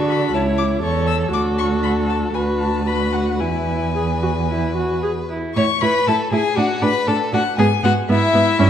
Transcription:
0.00 0.33 D3 medium
0.00 0.35 F#4 medium
0.00 0.35 A4 medium
0.09 0.33 B5 medium
0.33 0.82 C#2 medium
0.33 0.82 E4 medium
0.33 0.83 C#5 soft
0.33 0.42 A5 medium
0.58 0.66 D6 medium
0.82 1.32 E2 medium
0.82 1.32 A4 medium
0.82 1.33 C#5 soft
0.82 1.06 C#6 medium
1.07 1.15 E6 medium
1.32 2.31 D2 medium
1.32 2.31 F#4 medium
1.32 2.36 A4 medium
1.32 1.41 D6 medium
1.58 1.67 C#6 medium
1.83 1.91 B5 medium
2.09 2.17 A5 medium
2.34 3.42 D2 medium
2.34 2.86 F#4 soft
2.34 2.86 B4 soft
2.34 2.42 G#5 medium
2.59 2.88 A5 medium
2.87 3.42 F#4 soft
2.87 3.39 B4 soft
2.87 3.14 B5 medium
3.13 3.41 F#5 medium
3.39 5.36 E2 medium
3.39 3.90 E4 soft
3.39 5.31 B4 soft
3.39 5.03 G#5 medium
3.96 4.04 G#4 soft
4.23 4.31 F#4 soft
4.50 4.75 E4 medium
4.76 5.02 F#4 soft
5.03 5.11 G#4 medium
5.30 5.56 E4 soft
5.55 5.64 A2 medium
5.55 5.64 E4 medium
5.55 5.64 C#5 medium
5.55 5.83 C#6 medium
5.82 5.90 A2 medium
5.82 5.90 E4 medium
5.82 6.09 B4 medium
5.82 6.07 B5 medium
6.07 6.15 A2 medium
6.07 6.16 E4 soft
6.07 6.32 A4 medium
6.07 6.15 A5 medium
6.32 6.40 A2 medium
6.32 6.41 E4 medium
6.32 6.59 G#4 medium
6.32 6.59 G#5 medium
6.57 6.65 A2 medium
6.57 6.65 D4 medium
6.57 6.84 F#4 medium
6.57 6.82 F#5 medium
6.81 6.90 A2 medium
6.81 6.89 D4 medium
6.81 7.09 B4 medium
6.81 7.08 B5 medium
7.07 7.16 A2 medium
7.07 7.15 D4 medium
7.07 7.33 A4 medium
7.07 7.16 A5 medium
7.33 7.41 A2 medium
7.33 7.41 D4 soft
7.33 7.41 F#4 medium
7.33 7.58 F#5 medium
7.58 7.66 G#2 medium
7.58 7.66 B3 medium
7.58 7.67 G#4 medium
7.58 7.83 G#5 medium
7.83 7.91 G#2 medium
7.83 7.92 B3 medium
7.83 7.93 F#4 medium
7.83 7.92 F#5 loud
8.09 8.17 G#2 medium
8.09 8.17 B3 medium
8.09 8.69 E4 medium
8.09 8.69 E5 medium
8.34 8.42 G#2 medium
8.34 8.42 B3 medium
8.59 8.67 G2 medium
8.59 8.67 C#4 medium

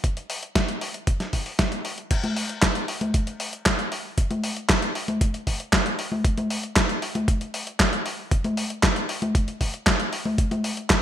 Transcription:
0.04 kick loud
0.04 closed hi-hat medium
0.17 closed hi-hat soft
0.30 open hi-hat loud
0.43 closed hi-hat soft
0.55 kick loud
0.55 snare loud
0.55 closed hi-hat medium
0.68 closed hi-hat soft
0.81 open hi-hat loud
0.94 closed hi-hat soft
1.07 kick loud
1.07 closed hi-hat loud
1.20 snare soft
1.20 closed hi-hat soft
1.33 kick medium
1.33 open hi-hat loud
1.46 open hi-hat medium
1.59 kick loud
1.59 snare loud
1.59 closed hi-hat loud
1.72 closed hi-hat soft
1.85 open hi-hat loud
1.98 closed hi-hat soft
2.11 kick loud
2.11 closed hi-hat loud
2.11 crash loud
2.24 closed hi-hat soft
2.24 high conga medium
2.36 open hi-hat loud
2.49 closed hi-hat soft
2.62 kick loud
2.62 snare loud
2.62 clap loud
2.62 closed hi-hat medium
2.75 closed hi-hat soft
2.88 open hi-hat loud
3.01 closed hi-hat soft
3.01 high conga medium
3.14 kick loud
3.14 closed hi-hat loud
3.27 closed hi-hat soft
3.40 open hi-hat loud
3.53 closed hi-hat soft
3.66 kick loud
3.66 snare loud
3.66 clap loud
3.66 closed hi-hat loud
3.79 closed hi-hat soft
3.92 open hi-hat loud
4.18 kick loud
4.18 closed hi-hat loud
4.31 closed hi-hat soft
4.31 high conga medium
4.44 open hi-hat loud
4.57 closed hi-hat soft
4.69 kick loud
4.69 snare loud
4.69 clap loud
4.69 closed hi-hat medium
4.82 closed hi-hat soft
4.95 open hi-hat loud
5.08 closed hi-hat soft
5.08 high conga medium
5.21 kick loud
5.21 closed hi-hat medium
5.34 closed hi-hat soft
5.47 kick medium
5.47 open hi-hat loud
5.60 closed hi-hat soft
5.73 kick loud
5.73 snare loud
5.73 clap loud
5.73 closed hi-hat medium
5.86 closed hi-hat soft
5.99 open hi-hat loud
6.12 high conga medium
6.25 kick loud
6.25 closed hi-hat loud
6.38 closed hi-hat soft
6.38 high conga medium
6.50 open hi-hat loud
6.63 closed hi-hat soft
6.76 kick loud
6.76 snare loud
6.76 clap loud
6.76 closed hi-hat medium
6.89 closed hi-hat soft
7.02 open hi-hat loud
7.15 closed hi-hat soft
7.15 high conga medium
7.28 kick loud
7.28 closed hi-hat medium
7.41 closed hi-hat soft
7.54 open hi-hat loud
7.67 closed hi-hat soft
7.80 kick loud
7.80 snare loud
7.80 clap loud
7.80 closed hi-hat loud
7.93 closed hi-hat soft
8.06 open hi-hat loud
8.31 kick loud
8.31 closed hi-hat medium
8.44 closed hi-hat soft
8.44 high conga medium
8.57 open hi-hat loud
8.70 closed hi-hat soft
8.83 kick loud
8.83 snare loud
8.83 clap loud
8.83 closed hi-hat medium
8.96 closed hi-hat soft
9.09 open hi-hat loud
9.22 closed hi-hat soft
9.22 high conga medium
9.35 kick loud
9.35 closed hi-hat medium
9.48 closed hi-hat soft
9.61 kick medium
9.61 open hi-hat loud
9.74 closed hi-hat soft
9.87 kick loud
9.87 snare loud
9.87 clap loud
9.87 closed hi-hat medium
10.00 closed hi-hat soft
10.13 open hi-hat loud
10.25 high conga medium
10.38 kick loud
10.38 closed hi-hat medium
10.51 closed hi-hat soft
10.51 high conga medium
10.64 open hi-hat loud
10.77 closed hi-hat soft
10.90 kick loud
10.90 snare loud
10.90 clap loud
10.90 closed hi-hat medium

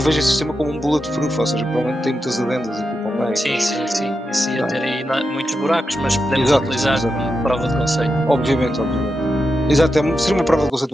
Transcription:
0.00 0.32 C2 medium
0.00 0.32 C3 medium
0.00 0.16 F3 soft
0.00 0.32 G4 medium
0.00 0.32 D#5 medium
0.19 0.37 G3 soft
0.39 0.58 G#3 soft
0.60 0.78 A#3 medium
0.82 0.99 C4 medium
1.01 1.73 D#3 medium
1.01 1.55 C4 medium
1.01 1.27 D#5 medium
1.43 1.61 F5 medium
1.63 1.82 D#4 medium
1.63 1.81 G5 medium
1.84 2.10 F3 medium
1.84 2.10 C4 medium
1.84 2.10 G#5 medium
2.25 2.51 G3 medium
2.25 2.51 A#3 medium
2.25 2.43 G5 medium
2.45 2.63 D#5 medium
2.65 3.36 G#3 medium
2.65 2.92 F5 medium
3.07 3.33 A#3 medium
3.07 3.25 D5 medium
3.28 3.45 D#5 medium
3.47 3.72 G#3 medium
3.47 3.65 F4 medium
3.47 4.17 F5 medium
3.68 3.85 D#4 medium
3.87 4.12 G3 medium
3.87 4.13 D4 medium
4.27 4.52 G#3 medium
4.27 4.52 C4 medium
4.27 4.97 G#5 medium
4.67 4.93 A#3 medium
4.67 4.93 D4 medium
5.08 5.34 C4 medium
5.08 5.78 D#4 medium
5.08 5.78 C6 medium
5.49 5.75 G3 medium
5.90 6.16 G1 medium
5.90 6.16 G2 medium
5.90 6.43 G3 medium
5.90 6.15 A#3 medium
5.90 6.60 A#5 medium
6.31 6.56 A1 medium
6.31 6.56 A2 medium
6.31 6.48 C4 medium
6.52 6.69 A#3 medium
6.52 6.69 D4 medium
6.72 7.42 A#1 medium
6.72 7.42 A#2 medium
6.72 6.97 G3 medium
6.72 6.97 D#4 medium
6.72 7.42 G5 medium
7.12 7.37 F3 medium
7.12 7.29 D4 medium
7.33 7.50 A#3 medium
7.53 7.79 C2 medium
7.53 7.78 C3 medium
7.53 8.23 D#3 medium
7.53 7.78 C4 medium
7.53 8.23 F5 medium
7.94 8.19 D2 medium
7.94 8.19 D3 medium
7.94 8.11 A3 medium
8.14 8.31 A#3 medium
8.34 8.60 D#2 medium
8.34 8.59 D#3 medium
8.34 9.05 C4 medium
8.34 9.76 D#5 medium
8.54 8.72 A#3 medium
8.74 9.00 C2 medium
8.74 9.00 C3 medium
8.74 9.00 A3 medium
9.14 9.86 C2 medium
9.14 9.86 C3 medium
9.14 9.40 G3 medium
9.14 9.86 D#4 medium
9.57 9.83 A3 medium
9.99 10.25 A#1 medium
9.99 10.25 A#2 medium
9.99 10.70 A#3 medium
9.99 10.70 G4 medium
9.99 10.70 D5 medium
10.40 10.66 G1 medium
10.40 10.66 G2 medium

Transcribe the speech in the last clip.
vejo esse sistema como um bulletproof, ou seja, provavelmente tem muitas adendas aqui para o meio. Sim, mas, sim, sim. Isso ia ter aí muitos buracos, mas podemos exato, utilizar exato. como prova de conceito. Obviamente, obviamente. Exato, é, seria uma prova de conceito